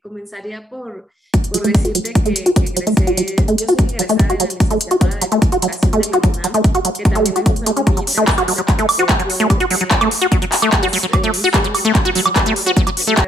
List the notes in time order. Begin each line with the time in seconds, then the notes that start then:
1.34 F#3, kick, closed hi-hat
1.44 closed hi-hat
1.54 F#3, closed hi-hat
1.64 A3, closed hi-hat
1.75 kick, closed hi-hat
1.85 F#4, closed hi-hat
1.95 F#3, closed hi-hat
2.05 closed hi-hat
2.15 F#3, kick, closed hi-hat
2.26 A3, closed hi-hat
2.36 closed hi-hat
2.46 F#4, closed hi-hat
2.56 F#3, kick, closed hi-hat
2.66 closed hi-hat
2.77 F#3, closed hi-hat
2.87 A3, closed hi-hat
2.97 kick, closed hi-hat
3.07 F#4, closed hi-hat
3.17 F#3, closed hi-hat
3.28 closed hi-hat
3.38 F#3, kick, closed hi-hat
3.48 A3, closed hi-hat
3.58 closed hi-hat
3.68 F#4, closed hi-hat
3.79 F#3, kick, closed hi-hat
3.89 closed hi-hat
3.99 F#3, closed hi-hat
4.09 A3, closed hi-hat
4.19 kick, closed hi-hat
4.30 F#4, closed hi-hat
4.40 F#3, closed hi-hat
4.50 closed hi-hat
4.60 F#3, kick, closed hi-hat
4.70 A3, closed hi-hat
4.81 closed hi-hat
4.91 F#4, closed hi-hat
5.01 F#3, kick, closed hi-hat
5.11 closed hi-hat
5.21 F#3, closed hi-hat
5.32 A3, closed hi-hat
5.42 kick, closed hi-hat
5.52 F#4, closed hi-hat
5.62 F#3, closed hi-hat
5.72 closed hi-hat
5.83 F#3, kick, closed hi-hat
5.93 A3, closed hi-hat
6.03 closed hi-hat
6.13 F#4, closed hi-hat
6.23 F#3, kick, closed hi-hat
6.34 closed hi-hat
6.44 F#3, closed hi-hat
6.54 A3, closed hi-hat
6.64 kick, closed hi-hat
6.75 F#4, closed hi-hat
6.85 F#3, closed hi-hat
6.95 closed hi-hat
7.05 F#3, kick, closed hi-hat
7.15 A3, closed hi-hat
7.26 F#3, closed hi-hat
7.36 F#4, closed hi-hat
7.46 F#3, kick, closed hi-hat
7.56 closed hi-hat
7.66 A3, closed hi-hat
7.77 C#4, closed hi-hat
7.87 F#3, kick, closed hi-hat
7.97 F#3, closed hi-hat
8.07 open hi-hat
8.17 A3, closed hi-hat
8.28 kick, clap, closed hi-hat
8.38 F#4, closed hi-hat, high woodblock
8.48 F#3, open hi-hat
8.58 F#3, closed hi-hat
8.68 kick, clap, closed hi-hat
8.79 A3, closed hi-hat
8.89 open hi-hat, high woodblock
8.99 F#4, closed hi-hat
9.09 F#3, kick, clap, closed hi-hat
9.19 F#3, closed hi-hat
9.30 open hi-hat
9.40 A3, closed hi-hat
9.50 kick, closed hi-hat, high woodblock
9.60 F#4, closed hi-hat
9.70 F#3, open hi-hat
9.81 F#3, closed hi-hat
9.91 kick, clap, closed hi-hat
10.01 A3, closed hi-hat, high woodblock
10.11 open hi-hat
10.21 F#4, closed hi-hat
10.32 F#3, kick, closed hi-hat
10.42 F#3, closed hi-hat
10.52 clap, open hi-hat
10.62 A3, high woodblock
10.72 kick, clap, closed hi-hat
10.83 F#4, closed hi-hat
10.93 F#3, open hi-hat
11.03 F#3, closed hi-hat
11.13 kick, closed hi-hat, high woodblock
11.23 A3, closed hi-hat
11.34 open hi-hat
11.44 F#4, closed hi-hat
11.54 F#3, kick, clap, closed hi-hat
11.64 F#3, closed hi-hat
11.75 open hi-hat, high woodblock
11.85 A3, closed hi-hat
11.95 kick, clap, closed hi-hat
12.05 F#4, closed hi-hat
12.15 F#3, open hi-hat
12.26 F#3, closed hi-hat, high woodblock
12.36 kick, clap, closed hi-hat
12.46 A3, closed hi-hat
12.56 open hi-hat
12.66 F#4, closed hi-hat
12.77 F#3, kick, closed hi-hat
12.87 F#3, closed hi-hat, high woodblock
12.97 open hi-hat
13.07 A3, closed hi-hat
13.17 kick, clap, closed hi-hat